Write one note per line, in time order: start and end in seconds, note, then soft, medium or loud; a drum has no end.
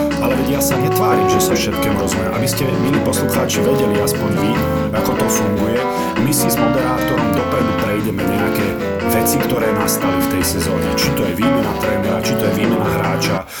0.00 0.65 D2 loud
0.00 0.13 D4 loud
0.10 0.25 E3 medium
0.10 0.25 F#3 medium
0.10 0.25 A3 medium
0.10 0.26 C#4 medium
0.10 0.31 C#4 medium
0.10 high conga soft
0.10 high timbale medium
0.10 long guiro medium
0.10 maracas loud
0.30 0.87 E3 medium
0.30 0.88 F#3 medium
0.30 0.88 A3 medium
0.30 0.54 B3 medium
0.30 0.88 C#4 medium
0.30 high timbale medium
0.30 maracas soft
0.51 0.73 C#4 medium
0.51 high conga medium
0.51 short guiro medium
0.51 maracas soft
0.71 1.28 A1 loud
0.71 1.62 F#4 loud
0.71 high conga medium
0.71 low conga medium
0.71 high timbale loud
0.71 short guiro medium
0.71 maracas medium
0.91 high timbale medium
0.91 long guiro medium
0.91 maracas medium
1.11 1.26 E3 medium
1.11 1.26 F#3 medium
1.11 1.26 A3 medium
1.11 1.26 C#4 loud
1.11 high timbale medium
1.11 maracas soft
1.31 2.27 D2 loud
1.31 1.60 E3 loud
1.31 1.60 F#3 loud
1.31 1.60 A3 medium
1.31 1.61 C#4 loud
1.31 high conga medium
1.31 low timbale medium
1.31 short guiro medium
1.31 maracas soft
1.51 high conga medium
1.51 low timbale medium
1.51 short guiro medium
1.51 maracas medium
1.71 1.86 E3 medium
1.71 1.87 F#3 medium
1.71 1.95 A3 medium
1.71 1.87 A3 medium
1.71 1.87 C#4 medium
1.71 1.95 C#4 medium
1.71 high conga soft
1.71 high timbale medium
1.71 long guiro medium
1.71 maracas medium
1.91 2.49 E3 medium
1.91 2.49 F#3 medium
1.91 2.14 G3 medium
1.91 2.49 A3 medium
1.91 2.13 B3 medium
1.91 2.50 C#4 medium
1.91 high conga soft
1.91 high timbale medium
2.12 2.33 F#3 medium
2.12 2.32 A3 medium
2.12 high conga loud
2.12 high timbale loud
2.12 short guiro medium
2.12 maracas medium
2.32 2.89 A1 medium
2.32 2.50 F#3 medium
2.32 2.48 A3 medium
2.32 short guiro medium
2.32 maracas soft
2.46 2.56 C#3 medium
2.46 2.56 F3 medium
2.53 2.96 D3 medium
2.53 2.96 F#3 medium
2.53 high conga soft
2.53 high timbale medium
2.53 long guiro medium
2.53 maracas medium
2.72 2.87 E3 medium
2.72 2.87 F#3 medium
2.72 2.88 A3 medium
2.72 2.88 C#4 medium
2.72 high conga soft
2.72 maracas medium
2.92 3.88 F#1 medium
2.92 3.14 C#3 medium
2.92 3.21 E3 medium
2.92 3.14 E3 medium
2.92 3.22 F#3 medium
2.92 3.22 A3 medium
2.92 3.22 C#4 loud
2.92 high conga medium
2.92 high timbale loud
2.92 low timbale medium
2.92 short guiro medium
2.92 maracas medium
3.13 3.33 E3 medium
3.13 3.33 G3 medium
3.13 high conga soft
3.13 short guiro medium
3.13 maracas soft
3.33 3.44 C#3 medium
3.33 3.48 E3 medium
3.33 3.44 F#3 medium
3.33 3.48 G#3 medium
3.33 3.48 A3 medium
3.33 3.48 C#4 medium
3.33 high timbale medium
3.33 long guiro medium
3.33 maracas medium
3.53 4.10 E3 medium
3.53 4.18 E3 medium
3.53 4.11 F#3 medium
3.53 4.11 G#3 medium
3.53 4.17 G#3 medium
3.53 4.11 C#4 medium
3.53 high timbale medium
3.74 high conga loud
3.74 short guiro medium
3.74 maracas medium
3.94 4.51 F1 medium
3.94 high conga soft
3.94 low conga medium
3.94 high timbale medium
3.94 short guiro medium
3.94 maracas soft
4.14 4.36 F3 medium
4.14 4.34 A3 medium
4.14 high conga soft
4.14 low conga medium
4.14 high timbale medium
4.14 long guiro medium
4.14 maracas medium
4.34 4.49 D#3 medium
4.34 4.49 G3 medium
4.34 4.57 G3 medium
4.34 4.49 A3 medium
4.34 4.59 B3 loud
4.34 4.50 D4 medium
4.34 high conga soft
4.54 5.50 E1 medium
4.54 4.83 D#3 medium
4.54 4.83 G3 medium
4.54 4.86 A3 medium
4.54 4.84 A3 medium
4.54 4.84 C4 medium
4.54 4.86 C4 loud
4.54 high conga medium
4.54 high timbale medium
4.54 short guiro medium
4.54 maracas medium
4.75 high conga medium
4.75 short guiro medium
4.75 maracas soft
4.95 5.09 F#3 medium
4.95 5.10 G3 medium
4.95 5.15 G3 medium
4.95 5.10 B3 medium
4.95 5.15 B3 medium
4.95 5.10 D4 medium
4.95 high conga soft
4.95 high timbale medium
4.95 long guiro medium
4.95 maracas medium
5.15 5.58 E3 medium
5.15 5.72 F#3 medium
5.15 5.72 G3 medium
5.15 5.58 A3 loud
5.15 5.73 B3 medium
5.15 5.73 E4 medium
5.15 high conga soft
5.15 high timbale medium
5.36 high conga loud
5.36 high timbale medium
5.36 short guiro medium
5.36 maracas medium
5.56 6.13 E2 medium
5.56 5.77 E3 medium
5.56 5.77 G3 medium
5.56 high conga soft
5.56 short guiro medium
5.56 maracas soft
5.76 6.08 G3 medium
5.76 6.08 B3 medium
5.76 high conga soft
5.76 high timbale medium
5.76 long guiro medium
5.76 maracas medium
5.96 6.11 F#3 medium
5.96 6.11 G3 medium
5.96 6.11 B3 medium
5.96 6.11 E4 loud
5.96 high conga soft
5.96 maracas medium
6.16 7.11 C2 medium
6.16 6.45 F#3 medium
6.16 6.45 G3 medium
6.16 6.45 B3 medium
6.16 6.45 D4 loud
6.16 high conga medium
6.16 high timbale loud
6.16 low timbale medium
6.16 short guiro medium
6.16 maracas medium
6.37 6.56 F#3 medium
6.37 6.56 A#3 loud
6.37 high conga soft
6.37 short guiro medium
6.37 maracas soft
6.56 6.71 D#3 medium
6.56 6.71 G3 medium
6.56 6.76 A#3 medium
6.56 6.71 A#3 medium
6.56 6.76 D4 loud
6.56 6.72 D4 medium
6.56 high timbale medium
6.56 long guiro medium
6.56 maracas medium
6.77 7.34 D#3 medium
6.77 7.34 G3 medium
6.77 7.34 A#3 medium
6.77 6.96 C4 medium
6.77 6.96 D#4 medium
6.77 7.35 F4 medium
6.77 high conga soft
6.77 high timbale medium
6.77 maracas medium
6.97 7.19 C4 medium
6.97 7.20 D#4 medium
6.97 high conga medium
6.97 short guiro medium
6.97 maracas medium
7.17 7.74 F2 medium
7.17 7.39 A#3 medium
7.17 7.40 D4 medium
7.17 high conga soft
7.17 low conga medium
7.17 high timbale medium
7.17 short guiro medium
7.17 maracas soft
7.38 7.99 A3 medium
7.38 7.99 C4 loud
7.38 high conga soft
7.38 high timbale medium
7.38 long guiro medium
7.38 maracas medium
7.58 7.72 D#3 medium
7.58 7.73 G3 medium
7.58 7.73 A3 medium
7.58 7.73 C4 medium
7.58 high conga soft
7.58 maracas medium
7.78 8.73 A#1 medium
7.78 8.07 D#3 medium
7.78 8.07 G3 medium
7.78 8.07 A3 medium
7.78 8.07 C4 medium
7.78 high conga medium
7.78 high timbale medium
7.78 short guiro medium
7.78 maracas medium
7.99 high conga medium
7.99 short guiro medium
7.99 maracas soft
8.18 8.33 D3 medium
8.18 8.33 F3 medium
8.18 8.38 F3 medium
8.18 8.33 A3 medium
8.18 8.38 A#3 medium
8.18 8.33 C4 medium
8.18 high conga soft
8.18 high timbale medium
8.18 long guiro medium
8.18 maracas medium
8.39 8.96 D3 medium
8.39 8.77 F3 medium
8.39 8.96 F3 medium
8.39 8.96 A3 medium
8.39 8.78 A3 medium
8.39 8.96 C4 medium
8.39 high conga soft
8.39 high timbale medium
8.59 high conga loud
8.59 high timbale medium
8.59 short guiro medium
8.59 maracas medium
8.79 9.36 F2 medium
8.79 8.99 E3 medium
8.79 9.00 G3 medium
8.79 high conga soft
8.79 short guiro medium
8.79 maracas soft
8.99 9.57 F3 medium
8.99 9.57 A#3 loud
8.99 high conga soft
8.99 high timbale medium
8.99 long guiro medium
8.99 maracas medium
9.20 9.34 D3 medium
9.20 9.34 F3 medium
9.20 9.35 A3 medium
9.20 9.35 D4 medium
9.20 high conga soft
9.20 maracas medium
9.39 10.35 A1 medium
9.39 9.68 D3 medium
9.39 9.68 F3 medium
9.39 9.69 A3 medium
9.39 9.69 C4 medium
9.39 high conga medium
9.39 high timbale loud
9.39 low timbale medium
9.39 short guiro medium
9.39 maracas medium
9.60 9.98 E3 medium
9.60 9.98 A3 loud
9.60 high conga soft
9.60 short guiro medium
9.60 maracas soft
9.80 9.95 E3 medium
9.80 9.95 G3 medium
9.80 9.95 B3 medium
9.80 9.95 C#4 medium
9.80 high timbale medium
9.80 long guiro medium
9.80 maracas medium
10.00 10.57 E3 medium
10.00 10.58 G3 medium
10.00 10.43 A3 medium
10.00 10.58 B3 medium
10.00 10.43 C#4 medium
10.00 10.58 C#4 medium
10.00 high conga soft
10.00 high timbale medium
10.20 high conga loud
10.20 short guiro medium
10.20 maracas medium
10.40 10.98 E2 medium
10.40 10.54 G3 medium
10.40 10.53 B3 medium
10.40 high conga soft
10.40 low conga medium
10.40 high timbale loud
10.40 short guiro medium
10.40 maracas soft
10.54 10.60 E3 medium
10.54 10.63 G#3 medium
10.60 11.22 E3 medium
10.60 11.22 A3 loud
10.60 high conga soft
10.60 low conga medium
10.60 high timbale medium
10.60 long guiro medium
10.60 maracas medium
10.82 10.96 E3 medium
10.82 10.96 G3 medium
10.82 10.96 B3 medium
10.82 10.97 C#4 medium
10.82 high conga soft
10.82 maracas medium
11.01 11.97 D2 medium
11.01 11.30 E3 medium
11.01 11.30 G3 medium
11.01 11.31 B3 medium
11.01 11.31 C#4 medium
11.01 high conga medium
11.01 high timbale loud
11.01 short guiro medium
11.01 maracas medium
11.22 high conga medium
11.22 short guiro medium
11.22 maracas soft
11.42 11.56 E3 medium
11.42 11.57 F#3 medium
11.42 11.63 A3 medium
11.42 11.57 A3 medium
11.42 11.65 C#4 medium
11.42 11.57 C#4 medium
11.42 high conga soft
11.42 high timbale medium
11.42 long guiro medium
11.42 maracas medium
11.62 12.19 E3 medium
11.62 12.19 F#3 medium
11.62 11.82 G3 medium
11.62 12.19 A3 medium
11.62 12.20 B3 medium
11.62 11.83 B3 medium
11.62 high conga soft
11.62 high timbale medium
11.62 maracas medium
11.82 12.01 F#3 medium
11.82 12.02 B3 medium
11.82 high conga medium
11.82 high timbale medium
11.82 short guiro medium
11.82 maracas medium
12.02 12.59 A1 medium
12.02 12.22 F#3 medium
12.02 12.23 A3 medium
12.02 high conga soft
12.02 short guiro medium
12.02 maracas soft
12.22 12.66 F#3 medium
12.22 12.67 A3 medium
12.22 high conga soft
12.22 high timbale medium
12.22 long guiro medium
12.22 maracas medium
12.43 12.58 E3 medium
12.43 12.58 F#3 medium
12.43 12.58 A3 medium
12.43 12.58 C#4 medium
12.43 high conga soft
12.43 maracas medium
12.63 13.38 A1 medium
12.63 12.84 D3 medium
12.63 12.92 E3 medium
12.63 12.92 F#3 medium
12.63 12.84 F#3 loud
12.63 12.92 A3 medium
12.63 12.93 C#4 medium
12.63 high conga medium
12.63 high timbale medium
12.63 low timbale medium
12.63 short guiro medium
12.63 maracas medium
12.84 13.38 C3 medium
12.84 13.38 E3 medium
12.84 high conga soft
12.84 short guiro medium
12.84 maracas soft
13.04 13.18 E3 medium
13.04 13.18 G3 medium
13.04 13.19 B3 medium
13.04 13.19 C4 medium
13.04 high conga soft
13.04 high timbale medium
13.04 long guiro medium
13.04 maracas medium
13.24 13.38 E3 medium
13.24 13.38 G3 medium
13.24 13.38 B3 medium
13.24 13.38 C4 medium
13.24 high conga soft
13.24 high timbale medium
13.24 maracas medium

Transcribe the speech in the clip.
Ale vedia, ja sa netvárim, že sa všetkému rozumiem. Aby ste, milí poslucháči, vedeli aspoň vy, ako to funguje, my si s moderátorom dopredu prejdeme nejaké veci, ktoré nastali v tej sezóne. Či to je výmena trénera, či to je výmena hráča,